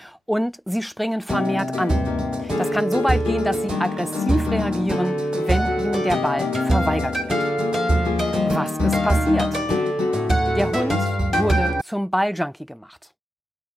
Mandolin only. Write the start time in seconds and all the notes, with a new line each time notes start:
5.51 F#5
5.94 D5
6.11 D#5
6.55 F5
6.71 F5
7.15 G5
7.31 F5
7.74 F5
8.19 D#5
8.93 F5
9.39 D#5
9.55 D5
10.30 F#5
10.74 E5
10.90 F5
11.33 G5
11.50 G5